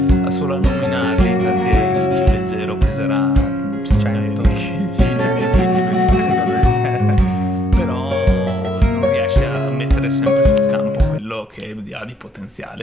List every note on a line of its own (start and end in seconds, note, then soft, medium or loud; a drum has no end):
0.00 0.62 F#2 medium
0.00 0.62 A#3 soft
0.00 0.64 C#4 medium
0.00 0.65 F#4 medium
0.09 0.62 F#3 medium
0.09 kick medium
0.63 2.82 F#2 medium
0.63 0.81 C#4 medium
0.63 0.81 A4 medium
0.63 kick medium
0.83 1.00 C#4 medium
0.83 1.00 A4 medium
1.02 1.19 C#4 medium
1.02 1.20 A4 medium
1.18 1.53 F#3 medium
1.18 1.37 A#3 medium
1.18 1.37 F#4 medium
1.18 kick medium
1.39 1.56 A#3 medium
1.39 1.56 F#4 medium
1.54 2.26 F#3 soft
1.54 1.74 A#3 medium
1.58 2.25 F#4 medium
1.72 2.27 C#3 medium
1.72 1.79 C#4 medium
1.72 1.92 E4 medium
1.72 kick medium
1.95 2.04 C#4 medium
1.95 2.10 E4 medium
2.10 2.19 C#4 medium
2.10 2.83 E4 medium
2.26 2.80 F#3 medium
2.26 2.81 F#4 medium
2.26 kick medium
2.81 3.36 C#3 medium
2.81 3.35 C#4 soft
2.81 kick medium
3.35 4.43 F3 medium
3.35 3.90 C#4 soft
3.35 kick medium
3.73 4.44 G#4 soft
3.90 4.97 G#2 medium
3.90 4.98 C#4 soft
3.90 kick medium
4.44 4.97 F3 medium
4.44 5.01 G#4 medium
4.44 kick medium
4.98 6.08 B2 medium
4.98 5.18 C#4 medium
4.98 5.18 A4 loud
4.98 kick medium
5.19 5.37 C#4 medium
5.19 5.37 A4 medium
5.39 5.56 C#4 medium
5.39 5.56 A4 medium
5.54 7.16 F#3 medium
5.54 kick medium
5.58 5.73 A3 medium
5.58 5.73 F#4 medium
5.74 5.92 A3 medium
5.74 5.92 F#4 medium
5.93 6.10 A3 medium
5.93 6.10 F#4 medium
6.07 6.63 F#2 medium
6.07 kick medium
6.12 6.28 A3 medium
6.12 6.29 F#4 medium
6.29 6.45 A3 medium
6.29 6.46 F#4 medium
6.46 6.64 A3 medium
6.46 6.64 F#4 medium
6.63 6.99 A#2 medium
6.63 8.10 F#4 medium
6.63 kick medium
6.99 7.18 G#2 medium
7.18 8.25 F#2 medium
7.18 kick medium
7.73 8.81 A#3 medium
7.73 kick medium
8.10 8.80 A#4 soft
8.10 8.46 C#5 medium
8.27 9.35 F#2 medium
8.27 kick medium
8.47 8.63 E5 medium
8.65 9.00 E5 medium
8.82 9.34 A#3 medium
8.82 9.34 A#4 medium
8.82 kick medium
9.03 9.54 C#5 medium
9.36 11.19 C#3 medium
9.36 10.45 F4 medium
9.36 10.25 G#4 medium
9.36 kick medium
9.55 10.26 E5 medium
9.90 11.19 C#4 medium
9.90 kick medium
10.26 11.19 G#4 soft
10.26 11.19 C#5 loud
10.45 10.99 G#3 medium
10.45 11.19 F4 soft
10.45 kick medium
11.00 11.19 D#3 medium
11.00 kick medium